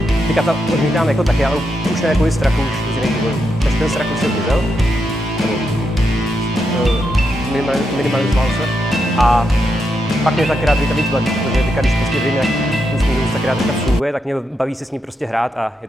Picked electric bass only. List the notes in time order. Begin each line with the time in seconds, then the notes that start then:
0.09 A1
0.68 D2
0.98 A1
1.27 A1
1.85 F2
2.15 A1
2.44 A1
3.04 D2
3.33 A1
3.62 A1
4.22 F2
4.51 A1
4.80 A1
5.39 D2
5.68 A1
5.97 A1
6.55 F2
6.85 A1
7.15 B1
8.04 G2
8.32 A1
8.92 F2
9.21 A1
9.50 A1
10.09 D2
10.39 A1
10.67 A1
11.25 F2
11.55 A1
11.84 A1
12.42 D2
12.71 A1
13.01 A1
13.59 F2
13.88 A1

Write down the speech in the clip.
Teďka to odmítám jako taky, ale už ne kvůli strachu, už z jiných důvodů. Takže ten strach prostě zmizel, nebo uh, minimalizoval se a pak mě ta kreativita víc baví, protože teďka, když prostě vím, jak plus minus ta kreativita funguje, tak mě baví se s ní prostě hrát a je